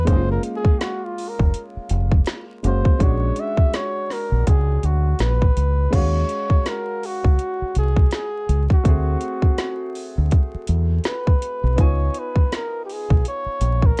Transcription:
0.05 0.37 F#1 loud
0.05 2.58 G#3 medium
0.05 2.59 A#3 medium
0.05 2.60 C#4 medium
0.05 0.31 C5 loud
0.05 kick loud
0.05 closed hi-hat medium
0.09 0.16 D#4 medium
0.16 2.64 F4 medium
0.32 0.43 A#4 medium
0.43 closed hi-hat medium
0.56 0.81 G#4 loud
0.65 kick medium
0.79 1.06 F#4 medium
0.79 snare loud
0.79 closed hi-hat medium
1.04 1.30 F4 medium
1.18 open hi-hat soft
1.29 1.66 A#4 medium
1.39 1.52 F1 medium
1.39 kick medium
1.54 closed hi-hat medium
1.77 muted fingered electric bass stroke soft
1.89 2.20 F1 loud
1.89 closed hi-hat medium
2.11 kick medium
2.26 snare loud
2.26 closed hi-hat medium
2.63 2.82 F#1 medium
2.63 2.97 G#3 soft
2.63 3.01 A#3 soft
2.63 2.98 C#4 soft
2.63 3.01 F#4 medium
2.63 closed hi-hat medium
2.67 3.04 C5 medium
2.85 kick loud
2.99 3.30 A#1 loud
2.99 5.88 G#3 medium
2.99 5.89 C#4 medium
2.99 5.89 D4 medium
2.99 kick loud
2.99 closed hi-hat medium
3.03 5.90 F#4 medium
3.03 3.41 C#5 loud
3.36 3.77 E5 loud
3.36 closed hi-hat medium
3.57 kick medium
3.73 4.14 C#5 loud
3.73 snare loud
3.73 closed hi-hat medium
4.10 4.48 A#4 medium
4.10 snare soft
4.10 open hi-hat soft
4.32 4.44 A#1 medium
4.47 4.77 C#2 medium
4.47 4.87 G#4 loud
4.47 kick medium
4.47 closed hi-hat medium
4.83 5.13 D2 medium
4.83 5.21 F#4 medium
4.83 closed hi-hat medium
5.19 5.49 A#1 medium
5.19 5.97 B4 loud
5.19 snare loud
5.19 closed hi-hat medium
5.42 kick loud
5.57 5.86 C#2 medium
5.57 closed hi-hat medium
5.90 6.23 D#2 loud
5.90 8.80 G#3 medium
5.90 8.81 C#4 medium
5.90 8.82 F5 medium
5.90 kick loud
5.90 closed hi-hat medium
5.90 crash medium
5.95 8.83 F#4 medium
5.95 6.70 C#5 loud
6.29 closed hi-hat medium
6.50 kick medium
6.66 7.07 A#4 loud
6.66 snare loud
6.66 closed hi-hat medium
7.03 7.77 F#4 loud
7.03 open hi-hat soft
7.24 7.37 C#2 medium
7.24 kick medium
7.39 closed hi-hat medium
7.62 muted fingered electric bass stroke soft
7.75 8.06 C2 medium
7.75 8.11 G#4 medium
7.75 closed hi-hat medium
7.96 kick medium
8.11 8.67 G#4 medium
8.11 snare medium
8.11 closed hi-hat medium
8.49 8.67 C#2 medium
8.49 closed hi-hat medium
8.70 10.14 F#4 medium
8.70 kick medium
8.84 9.15 D2 medium
8.84 11.73 A3 medium
8.84 11.74 C4 medium
8.84 11.75 F#4 medium
8.84 kick loud
8.84 closed hi-hat medium
8.88 11.76 G#4 medium
9.21 closed hi-hat medium
9.42 kick medium
9.58 snare loud
9.58 closed hi-hat medium
9.95 open hi-hat soft
10.18 10.30 D2 medium
10.31 kick medium
10.31 closed hi-hat medium
10.55 muted fingered electric bass stroke soft
10.67 10.98 E2 medium
10.67 closed hi-hat medium
11.04 snare loud
11.04 closed hi-hat medium
11.09 11.83 B4 medium
11.27 kick medium
11.42 closed hi-hat medium
11.64 11.78 B1 medium
11.76 12.08 C#2 medium
11.76 14.00 B3 medium
11.76 14.00 D#4 medium
11.76 14.00 F4 medium
11.76 kick loud
11.76 closed hi-hat medium
11.80 12.20 C#5 medium
11.80 14.00 G#5 medium
12.14 closed hi-hat medium
12.19 12.53 B4 medium
12.36 kick medium
12.52 12.83 A#4 medium
12.52 snare loud
12.52 closed hi-hat medium
12.85 12.94 G4 medium
12.89 13.27 G#4 medium
12.89 open hi-hat soft
13.10 13.22 B1 medium
13.10 kick medium
13.25 13.87 C#5 loud
13.25 closed hi-hat medium
13.46 muted fingered electric bass stroke soft
13.61 13.91 A#1 loud
13.61 closed hi-hat medium
13.82 14.00 A#4 medium
13.82 kick medium

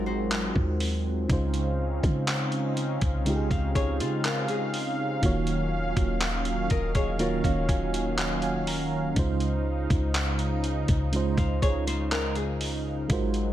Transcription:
0.00 0.52 G#1 loud
0.00 1.26 F#3 medium
0.00 0.87 G#3 medium
0.00 1.26 G#3 medium
0.00 1.25 C4 medium
0.00 0.88 D#4 medium
0.00 0.88 F4 medium
0.00 0.89 F#4 medium
0.00 0.89 A#4 medium
0.00 0.90 C5 medium
0.06 1.26 F#4 medium
0.06 1.25 C5 medium
0.32 clap loud
0.32 closed hi-hat medium
0.56 1.27 D#2 loud
0.56 kick medium
0.80 open hi-hat medium
1.28 2.00 C#2 loud
1.28 2.70 C#3 medium
1.28 2.71 G#3 medium
1.28 5.19 C4 medium
1.28 5.19 C#4 medium
1.28 5.19 D#4 medium
1.28 2.72 D#4 medium
1.28 2.72 F4 medium
1.28 13.06 F5 medium
1.28 kick loud
1.28 closed hi-hat medium
1.33 2.73 C5 loud
1.54 closed hi-hat medium
2.03 2.98 C#3 loud
2.03 kick loud
2.03 closed hi-hat medium
2.28 clap loud
2.28 closed hi-hat medium
2.52 closed hi-hat medium
2.77 closed hi-hat medium
3.01 3.49 C2 loud
3.01 kick loud
3.01 closed hi-hat medium
3.25 4.67 C#3 medium
3.25 4.68 G#3 medium
3.25 4.68 D#4 medium
3.25 4.69 F4 medium
3.25 closed hi-hat medium
3.29 3.34 G4 medium
3.36 4.72 G#4 loud
3.51 4.02 C#2 loud
3.51 3.74 C5 medium
3.51 3.74 F5 medium
3.51 kick loud
3.51 closed hi-hat soft
3.75 3.99 G#4 medium
3.75 3.99 C#5 medium
3.75 kick loud
3.75 closed hi-hat medium
4.00 4.47 C#3 medium
4.00 4.24 F4 medium
4.00 4.23 C5 medium
4.00 closed hi-hat medium
4.25 4.48 F4 medium
4.25 4.48 A#4 medium
4.25 clap loud
4.25 closed hi-hat medium
4.48 5.20 D#4 medium
4.48 5.19 G#4 medium
4.48 closed hi-hat soft
4.74 open hi-hat medium
5.21 5.94 D#1 loud
5.21 6.64 D#3 medium
5.21 9.12 D#3 medium
5.21 9.12 F#3 medium
5.21 6.64 A#3 medium
5.21 9.12 C#4 medium
5.21 6.65 F4 medium
5.21 6.65 F#4 medium
5.21 kick loud
5.21 closed hi-hat medium
5.26 6.66 C#5 medium
5.47 closed hi-hat medium
5.97 6.68 D#1 loud
5.97 kick loud
5.97 closed hi-hat medium
6.21 clap loud
6.21 closed hi-hat medium
6.45 closed hi-hat medium
6.70 7.41 D#1 loud
6.70 6.94 A#4 medium
6.70 6.94 D#5 medium
6.70 7.16 D#5 medium
6.70 kick medium
6.70 closed hi-hat medium
6.95 7.19 G#4 medium
6.95 7.18 C#5 medium
6.95 kick medium
6.95 closed hi-hat medium
7.18 8.60 D#3 medium
7.18 8.61 A#3 medium
7.18 8.61 F4 medium
7.18 7.43 F4 medium
7.18 8.62 F#4 medium
7.18 7.43 A#4 medium
7.18 7.22 C#5 medium
7.18 closed hi-hat medium
7.22 8.62 C#5 loud
7.44 9.12 D#1 loud
7.44 8.88 C#4 medium
7.44 8.88 F#4 medium
7.44 7.67 F5 medium
7.44 kick medium
7.44 closed hi-hat soft
7.69 8.15 G#5 medium
7.69 kick loud
7.69 closed hi-hat medium
7.94 closed hi-hat medium
8.18 8.41 F#5 medium
8.18 clap loud
8.18 closed hi-hat medium
8.42 8.66 G#5 medium
8.42 closed hi-hat soft
8.67 9.13 A#5 medium
8.67 open hi-hat medium
9.15 9.87 C#2 loud
9.15 10.57 C#3 medium
9.15 13.06 C#3 medium
9.15 10.58 G#3 medium
9.15 13.06 D#4 medium
9.15 10.58 D#4 medium
9.15 10.59 F4 medium
9.15 kick loud
9.15 closed hi-hat medium
9.19 10.59 C5 loud
9.40 closed hi-hat medium
9.90 10.85 C#2 loud
9.90 kick loud
9.90 closed hi-hat medium
10.15 clap loud
10.15 closed hi-hat medium
10.39 closed hi-hat medium
10.64 closed hi-hat medium
10.88 11.36 C#2 loud
10.88 kick loud
10.88 closed hi-hat medium
11.12 12.54 C#3 medium
11.12 12.54 G#3 medium
11.12 12.55 D#4 medium
11.12 12.55 F4 medium
11.12 closed hi-hat medium
11.16 12.56 C5 loud
11.38 13.06 C#2 loud
11.38 11.61 C5 medium
11.38 11.61 F5 medium
11.38 kick loud
11.38 closed hi-hat soft
11.62 11.86 G#4 medium
11.62 11.86 C#5 medium
11.62 kick loud
11.62 closed hi-hat medium
11.87 12.11 F4 medium
11.87 12.10 C5 medium
11.87 closed hi-hat medium
12.12 12.35 F4 medium
12.12 12.35 A#4 medium
12.12 clap loud
12.12 closed hi-hat medium
12.35 13.06 D#4 medium
12.35 13.06 G#4 medium
12.35 closed hi-hat soft
12.61 open hi-hat medium
13.08 13.52 G#1 loud
13.08 13.52 F#3 medium
13.08 13.52 G#3 medium
13.08 13.52 D#4 medium
13.08 13.52 F4 medium
13.08 13.52 F#4 medium
13.08 13.52 A#4 medium
13.08 kick loud
13.08 closed hi-hat medium
13.13 13.52 C5 medium
13.34 closed hi-hat medium

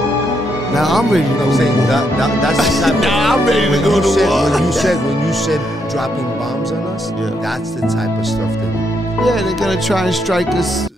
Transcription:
0.00 2.08 B1 soft
0.00 2.06 B2 soft
0.00 1.29 D3 soft
0.00 0.15 G#3 soft
0.00 2.06 G#3 soft
0.00 2.06 D4 soft
0.00 0.37 D4 soft
0.00 1.13 G#4 soft
0.00 2.07 B4 soft
0.00 0.46 G#5 medium
0.00 1.02 D6 soft
0.05 0.25 D4 soft
0.26 0.59 B2 soft
0.26 0.47 B3 soft
0.45 0.68 G#3 soft
0.45 0.81 G#3 soft
0.45 1.28 F#5 medium
0.68 0.88 F#3 soft
0.68 0.89 B3 soft
0.89 1.22 G#3 soft
0.89 1.10 D4 soft
1.10 1.42 B2 soft
1.10 1.31 B3 soft
1.29 2.09 D3 medium
1.29 1.63 G#3 soft
1.29 1.51 G#3 soft
1.29 2.09 G#4 soft
1.29 2.10 D5 medium
1.29 2.09 D6 soft
1.50 1.83 B2 soft
1.50 1.72 B3 soft
1.71 2.03 D4 soft
1.71 1.92 D4 soft
1.90 2.11 B2 soft
1.90 2.12 B3 soft
2.10 2.90 C#2 medium
2.10 2.91 C#3 medium
2.10 2.93 E3 soft
2.10 2.91 A3 soft
2.10 2.30 A3 soft
2.10 2.90 C#4 medium
2.10 2.93 A4 soft
2.10 2.90 E5 medium
2.10 2.88 C#6 soft
2.31 2.63 A3 soft
2.31 2.52 C#4 soft
2.51 2.71 E4 soft
2.51 2.84 E4 soft
2.71 2.92 C#3 soft
2.71 2.93 C#4 soft
2.90 3.80 D2 medium
2.90 3.79 D3 soft
2.90 3.79 F#3 soft
2.90 3.83 F#3 soft
2.90 3.81 B3 soft
2.90 3.12 B3 soft
2.90 3.36 B4 soft
2.90 3.80 B4 soft
2.90 3.82 D5 medium
2.90 3.80 D6 soft
3.13 3.35 D4 soft
3.13 3.50 D4 soft
3.34 3.58 F#4 soft
3.34 3.73 F#4 soft
3.34 3.79 A4 soft
3.58 3.83 D3 soft
3.58 3.82 D4 soft
3.80 4.80 E2 soft
3.80 7.60 E3 soft
3.80 4.80 F3 soft
3.80 4.04 G#3 soft
3.80 4.79 D4 soft
3.80 4.80 G#4 soft
3.80 4.79 G#4 soft
3.80 4.80 B4 medium
3.80 4.80 D6 soft
3.84 4.78 E2 medium
4.03 4.29 B3 soft
4.10 4.47 D4 soft
4.29 4.55 D4 soft
4.29 4.71 F4 soft
4.53 4.81 B2 soft
4.53 4.79 E4 soft
4.77 7.56 A2 soft
4.77 5.63 E3 soft
4.77 5.02 A3 soft
4.77 7.56 C#4 soft
4.77 5.69 A4 soft
4.77 5.80 A4 soft
4.77 5.79 D5 medium
4.77 5.79 C#6 soft
4.82 7.79 A2 soft
5.03 5.29 C#4 soft
5.07 5.46 C#4 soft
5.28 5.54 E4 soft
5.28 5.71 E4 soft
5.53 5.80 C#4 soft
5.58 5.98 E3 soft
5.79 7.44 E3 soft
5.79 6.28 A3 soft
5.79 6.23 C#4 soft
5.79 7.44 A4 soft
5.79 6.83 C#5 soft
5.79 7.43 C#6 soft
6.11 6.35 B3 soft
6.32 6.83 C#4 soft
6.32 6.75 C#4 soft
6.60 6.99 E3 soft
6.81 7.32 B3 soft
6.81 7.24 C#4 soft
7.08 7.48 E3 soft
7.32 7.81 A3 soft
7.32 7.73 E4 soft
7.58 7.82 E3 soft
7.80 10.42 A1 soft
7.80 9.14 A2 medium
7.80 10.42 A2 soft
7.80 10.43 A2 soft
7.80 8.02 C#4 soft
7.80 10.88 E4 soft
7.80 8.73 E4 soft
7.80 9.14 E5 soft
7.80 10.88 E5 soft
8.04 8.28 E4 soft
8.26 9.00 C#4 soft
8.26 8.50 A4 soft
8.48 8.72 C#5 soft
8.72 9.44 E4 soft
8.72 8.95 A4 soft
8.94 9.17 E4 soft
9.18 9.40 C#4 soft
9.18 9.61 A4 soft
9.18 9.58 B4 soft
9.18 9.58 B5 medium
9.40 9.61 E4 soft
9.61 9.83 A4 soft
9.61 10.04 A4 soft
9.61 10.04 B4 soft
9.61 10.42 A5 medium
9.83 10.04 C#5 soft
10.04 10.25 A4 soft
10.04 10.47 A4 soft
10.24 10.46 E4 soft
10.46 10.88 C#2 medium
10.46 10.67 A3 soft
10.46 10.88 F#4 soft
10.46 10.88 F#5 medium
10.67 10.88 C#4 soft

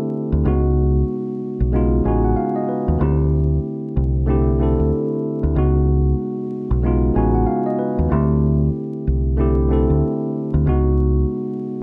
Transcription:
0.00 0.47 D3 medium
0.00 0.47 A3 medium
0.00 0.47 C4 medium
0.00 0.47 E4 medium
0.00 0.47 G4 medium
0.00 0.40 A4 medium
0.32 0.44 D2 medium
0.44 1.02 C#2 loud
0.44 1.65 C#3 medium
0.44 1.65 G#3 medium
0.44 1.66 B3 medium
0.44 1.66 D#4 medium
0.48 1.67 F#4 loud
1.60 2.00 B1 medium
1.72 2.02 C#3 medium
1.72 2.03 G#3 medium
1.72 2.03 B3 medium
1.72 2.04 D#4 medium
1.72 2.04 F4 medium
2.04 2.34 A1 medium
2.04 2.94 C#3 medium
2.04 2.95 G#3 medium
2.04 2.95 B3 medium
2.04 2.96 D#4 medium
2.04 2.96 F#4 medium
2.04 2.23 G#5 medium
2.24 2.36 F#5 medium
2.36 2.54 F5 medium
2.56 2.68 D#5 medium
2.69 2.98 B4 medium
2.88 2.99 D#2 medium
2.99 3.58 D2 loud
2.99 4.20 D3 medium
2.99 4.20 A3 medium
2.99 4.21 C4 medium
2.99 4.21 E4 medium
2.99 4.22 G4 medium
3.97 4.75 C2 medium
4.26 4.57 D3 medium
4.26 4.58 A3 medium
4.26 4.58 C4 medium
4.26 4.59 E4 medium
4.26 4.59 G4 medium
4.59 5.49 D3 medium
4.59 5.50 A3 medium
4.59 5.50 C4 medium
4.59 5.51 E4 medium
4.59 5.51 A4 medium
4.80 4.91 D2 medium
5.43 5.55 D2 medium
5.55 6.13 C#2 loud
5.55 6.75 C#3 medium
5.55 6.76 G#3 medium
5.55 6.76 B3 medium
5.55 6.77 D#4 medium
5.55 6.77 F#4 loud
6.71 7.11 B1 medium
6.82 7.13 C#3 medium
6.82 7.13 G#3 medium
6.82 7.14 B3 medium
6.82 7.14 D#4 medium
6.82 7.15 F4 medium
7.14 7.44 A1 medium
7.14 8.05 C#3 medium
7.14 8.05 G#3 medium
7.14 8.06 B3 medium
7.14 8.06 D#4 medium
7.14 8.07 F#4 medium
7.14 7.33 G#5 medium
7.35 7.47 F#5 medium
7.47 7.65 F5 medium
7.66 7.78 D#5 medium
7.79 8.09 B4 medium
7.99 8.10 D#2 medium
8.09 8.68 D2 loud
8.09 9.30 D3 medium
8.09 9.31 A3 medium
8.09 9.31 C4 medium
8.09 9.31 E4 medium
8.09 9.32 G4 medium
9.07 9.86 C2 medium
9.37 9.68 D3 medium
9.37 9.68 A3 medium
9.37 9.69 C4 medium
9.37 9.69 E4 medium
9.37 9.70 G4 medium
9.69 10.60 D3 medium
9.69 10.60 A3 medium
9.69 10.61 C4 medium
9.69 10.61 E4 medium
9.69 10.62 A4 medium
9.90 10.01 D2 medium
10.54 10.65 D2 medium
10.65 11.24 C#2 loud
10.65 11.82 C#3 medium
10.65 11.82 G#3 medium
10.65 11.82 B3 medium
10.65 11.82 D#4 medium
10.65 11.82 F#4 loud

